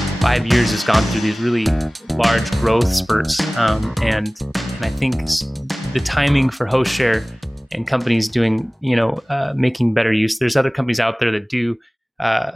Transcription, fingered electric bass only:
0.00 0.12 F#1 medium
0.21 0.41 G#1 loud
0.51 0.70 A#1 loud
0.94 1.14 A#1 loud
1.66 1.86 D#2 loud
2.10 2.19 D#2 loud
2.24 2.44 C#2 medium
2.52 2.72 C#2 loud
2.82 3.01 F#2 loud
3.10 3.30 D#2 medium
3.39 3.49 D#3 loud
3.68 3.78 C#2 medium
3.83 3.92 B1 medium
3.97 4.16 C#2 loud
4.41 4.50 C#2 loud
4.55 4.74 B1 medium
4.83 5.03 C#2 loud
5.13 5.32 D#2 loud
5.41 5.61 C#2 medium
5.85 5.94 B1 loud
5.99 6.09 G#1 loud
6.13 6.23 A#1 medium
6.27 6.47 B1 loud
6.71 6.81 B1 medium
6.85 7.05 A#1 medium
7.14 7.34 A#1 loud
7.43 7.63 C#2 loud
7.72 7.91 B1 medium
8.00 8.10 B2 loud
8.29 8.39 G#1 loud
8.44 8.54 F#1 medium
8.58 8.78 G#1 loud
9.01 9.11 G#1 loud
9.16 9.35 F#1 medium
9.45 9.64 G#1 loud
9.88 9.98 G#2 medium
10.17 10.27 G#2 loud
10.32 10.41 D#2 medium
10.46 10.56 G#1 medium
10.75 10.85 F#1 loud

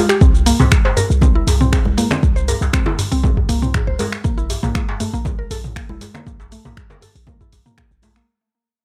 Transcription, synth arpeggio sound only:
0.09 0.21 G4 medium
0.21 0.33 C4 medium
0.46 0.58 A#3 loud
0.60 0.71 C4 medium
0.85 0.91 C5 medium
0.97 1.04 A#4 medium
1.22 1.34 C4 medium
1.35 1.46 E4 medium
1.61 1.72 C4 medium
1.73 1.85 C4 medium
1.98 2.10 A#3 loud
2.11 2.22 C4 medium
2.36 2.43 C5 medium
2.48 2.55 A#4 medium
2.73 2.85 C4 medium
2.86 2.97 E4 medium
3.12 3.22 C4 medium
3.23 3.36 C4 medium
3.49 3.61 A#3 loud
3.62 3.74 C4 medium
3.87 3.94 C5 medium
3.99 4.07 A#4 medium
4.24 4.36 A#3 medium
4.38 4.49 E4 medium
4.63 4.74 A#3 medium
4.75 4.87 A#3 medium
5.00 5.12 A3 loud
5.14 5.25 A#3 medium
5.39 5.45 A#4 medium
5.51 5.58 A4 medium
5.76 5.88 A#3 medium
5.89 6.00 E4 medium
6.15 6.25 A#3 medium
6.27 6.39 A#3 medium
6.52 6.64 A3 loud
6.65 6.76 A#3 medium
6.91 6.97 A#4 medium
7.02 7.09 A4 medium
7.28 7.39 A#3 medium
7.41 7.52 E4 medium
7.66 7.77 A#3 medium
7.78 7.90 A#3 medium
8.03 8.15 A3 loud
8.16 8.28 A#3 medium

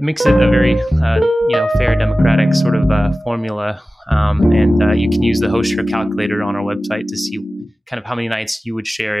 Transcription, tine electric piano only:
0.20 0.27 B4 medium
0.26 0.72 F3 medium
0.26 0.72 G3 soft
0.26 0.73 D4 medium
0.26 0.87 C5 loud
1.16 1.23 A4 medium
1.22 1.56 A#4 medium
1.54 3.74 D#5 loud
2.19 3.11 D3 medium
2.19 3.11 F#3 soft
2.19 3.11 C4 medium
4.39 7.58 G3 medium
4.39 7.60 A#3 medium
4.39 7.62 D4 medium
4.45 7.64 F4 medium

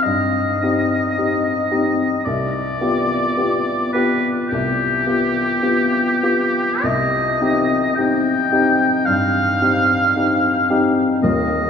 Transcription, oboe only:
0.03 2.24 D#5 medium
2.25 3.90 D5 medium
3.93 4.29 B4 medium
4.48 6.84 G4 medium
6.82 7.94 D#5 medium
7.95 9.07 G5 medium
9.06 10.98 F5 loud
11.23 11.70 D#5 medium

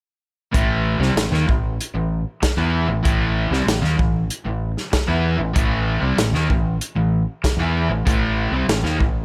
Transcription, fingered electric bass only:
0.54 0.98 A1 medium
0.99 1.14 C2 medium
1.15 1.30 A1 medium
1.31 1.46 D#2 medium
1.48 1.77 A1 medium
1.94 2.23 A1 medium
2.42 muted fingered electric bass stroke soft
2.57 2.86 E2 medium
2.88 3.03 A1 medium
3.05 3.49 A1 medium
3.51 3.66 C2 medium
3.66 3.81 A1 medium
3.82 3.97 D#2 medium
3.99 4.28 A1 medium
4.45 4.75 A1 medium
4.93 muted fingered electric bass stroke soft
5.08 5.37 E2 medium
5.39 5.54 A1 medium
5.56 5.99 A1 medium
6.02 6.16 C2 medium
6.17 6.32 A1 medium
6.32 6.48 D#2 medium
6.50 6.79 A1 medium
6.96 7.25 A1 medium
7.44 muted fingered electric bass stroke soft
7.57 7.87 E2 medium
7.89 8.04 A1 medium
8.07 8.50 A1 medium
8.51 8.67 C2 loud
8.67 8.82 A1 medium
8.83 8.98 D#2 loud
9.00 9.25 A1 medium

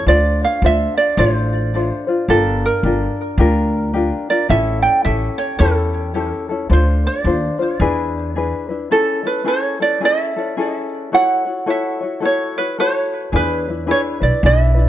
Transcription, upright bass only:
0.07 0.43 D2 medium
0.62 0.84 D2 medium
1.17 1.89 A1 loud
2.28 2.64 G1 medium
2.83 3.06 G1 medium
3.38 4.10 D2 loud
4.50 4.85 A1 medium
5.05 5.27 A1 medium
5.60 6.31 E2 loud
6.70 7.06 D2 medium
7.24 7.47 D#2 loud
7.80 8.52 E2 loud
13.33 13.91 E2 medium
14.22 14.29 B1 medium
14.43 14.88 B1 loud

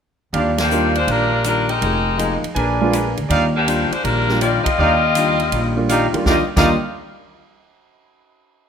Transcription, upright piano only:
0.71 0.93 G3 soft
0.71 0.93 A#3 soft
0.71 0.93 D4 soft
0.71 0.93 F4 medium
2.81 2.92 G#3 medium
2.81 2.92 B3 medium
2.81 2.92 D4 medium
2.81 2.92 F4 medium
4.29 4.40 G3 medium
4.29 4.40 A#3 medium
4.29 4.40 D4 medium
4.29 4.41 F4 medium
5.76 5.88 G3 medium
5.76 5.88 A#3 medium
5.76 5.88 D4 medium
5.76 5.88 F4 medium
6.13 6.25 D#2 medium
6.13 6.23 G3 medium
6.13 6.24 A#3 medium
6.13 6.24 D4 medium
6.13 6.25 F4 medium
6.25 6.40 G3 medium
6.25 6.41 A#3 medium
6.25 6.41 D4 medium
6.25 6.41 F4 medium
6.57 6.73 G3 medium
6.57 6.73 A#3 medium
6.57 6.73 D4 medium
6.57 6.73 F4 medium

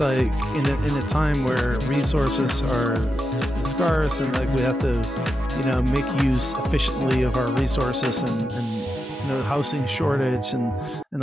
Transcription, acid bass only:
0.09 0.17 G#3 loud
0.19 0.26 G#2 loud
0.32 0.40 D#3 medium
0.42 0.53 G#2 medium
0.55 0.63 G#3 medium
0.65 0.76 D#3 loud
0.78 0.90 G#2 loud
0.88 0.95 G#3 loud
1.01 1.07 F#2 medium
1.11 1.18 C#3 medium
1.47 1.56 B2 medium
1.57 1.64 G#3 medium
1.70 1.76 G#3 medium
1.80 1.88 C#3 medium
1.93 2.02 C#4 loud
2.03 2.11 C#3 loud
2.16 2.25 G#3 medium
2.27 2.41 E4 medium
2.39 2.51 B2 medium
2.50 2.57 C#3 medium
2.62 2.71 C#3 loud
2.73 2.83 E3 medium
2.96 3.03 C#3 medium
3.32 3.40 B2 medium
3.42 3.49 G#3 medium
3.55 3.60 G#3 medium
3.65 3.72 C#3 medium
3.78 3.86 C#4 loud
3.88 3.95 C#3 loud
4.01 4.09 G#3 medium
4.11 4.26 E4 medium
4.24 4.36 B2 medium
4.34 4.41 C#3 medium
4.47 4.56 C#3 loud
4.57 4.68 E3 medium
4.80 4.88 C#3 medium
5.16 5.25 B2 medium
5.27 5.34 G#3 medium
5.40 5.45 G#3 medium
5.50 5.57 C#3 medium
5.63 5.71 C#4 loud
5.73 5.80 C#3 loud
5.86 5.94 G#3 medium
5.96 6.10 E4 medium
6.09 6.20 B2 medium
6.19 6.26 C#3 medium
6.32 6.40 C#3 loud
6.42 6.53 E3 medium
6.65 6.72 C#3 medium
7.01 7.09 B2 medium
7.11 7.18 G#3 medium
7.24 7.30 G#3 medium
7.34 7.41 C#3 medium
7.47 7.56 C#4 loud
7.57 7.64 C#3 loud
7.70 7.79 G#3 medium
7.80 7.91 B2 loud
7.93 7.99 C#4 medium
8.04 8.11 D#3 loud
8.16 8.20 C#3 medium
8.27 8.34 C#3 loud
8.50 8.57 G#2 medium
8.86 8.94 F#2 medium
8.96 9.03 D#3 medium
9.09 9.14 D#3 medium
9.19 9.26 G#2 medium
9.32 9.40 G#3 loud
9.42 9.49 G#2 loud
9.55 9.63 D#3 medium
9.65 9.80 B3 medium
9.78 9.90 F#2 medium
9.88 9.95 G#2 medium
10.01 10.09 G#2 loud
10.11 10.22 B2 medium
10.34 10.41 G#2 medium
10.70 10.79 F#2 medium
10.81 10.88 D#3 medium
10.93 10.99 D#3 medium

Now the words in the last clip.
like in a, in a time where resources are scarce and like we have to, you know, make use efficiently of our resources and and you know housing shortage and and